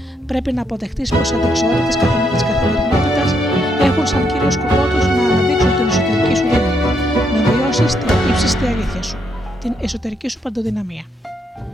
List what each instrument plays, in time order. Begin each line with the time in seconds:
1.12 double bass section E1, cello section E2, woodwind section B3 E4 G#4 G#5, french horn section E4, viola section G#4 B4, violin section E5 B5, taiko
1.42 double bass section E1, cello section E2, viola section G#4 B4, violin section B4 G#5
1.72 double bass section E1, cello section E2, violin section G#4 E5, viola section G#4 B4
2.02 double bass section E1, cello section E2, viola section G#4 B4, violin section E5 B5
2.32 double bass section E1, cello section E2, viola section G#4 B4, violin section B4 G#5
2.62 double bass section E1, cello section E2, viola section G#4 B4, violin section G#4 E5
2.91 double bass section F#1, cello section F#2, french horn section D4, woodwind section D4 F#4 A4 F#5, viola section F#4 A4, violin section D5 F#5, taiko
3.22 double bass section F#1, cello section F#2, viola section F#4 A4, violin section A4 D5
3.51 double bass section F#1, cello section F#2, french horn section A3, viola section F#4 A4, violin section F#4 A4
3.81 double bass section F#1, cello section F#2, viola section F#4 A4, violin section D5 F#5, taiko
4.11 double bass section F#1, cello section F#2, viola section F#4 A4, violin section A4 D5
4.40 double bass section F#1, cello section F#2, viola section F#4 A4, violin section F#4 A4
4.70 double bass section F#1, timpani F#2, cello section F#2, woodwind section C#4, viola section F#4 A4, french horn section F#4, violin section C#5 F#5, taiko
5.00 double bass section F#1, cello section F#2, viola section F#4 A4, violin section A4 C#5
5.30 double bass section F#1, cello section F#2, violin section F#4 A4, viola section F#4 A4
5.60 double bass section F#1, cello section F#2, viola section F#4 A4, violin section C#5 F#5, taiko
5.90 double bass section F#1, cello section F#2, french horn section E4, viola section F#4 A4, violin section A4 C#5 E5
6.21 double bass section F#1, cello section F#2, viola section F#4 A4, violin section F#4 A4
6.52 double bass section B1, cello section B2, woodwind section B3 B4, french horn section D4, viola section F#4 B4, violin section D5 F#5, taiko
6.82 double bass section B1, cello section B2, viola section F#4 B4, violin section B4 D5
7.14 double bass section B1, cello section B2, violin section F#4 B4, viola section F#4 B4
7.46 double bass section B1, cello section B2, viola section F#4 B4, violin section D5 F#5, taiko mid
7.77 double bass section B1, cello section B2, viola section F#4 B4, violin section B4 D5, taiko low-mid
8.08 double bass section F#1, timpani F#2, cello section F#2, viola section A3 A4, woodwind section C#4 F#4 A4 F#5, french horn section F#4, violin section C#5 F#5, concert bass drum, taiko, crash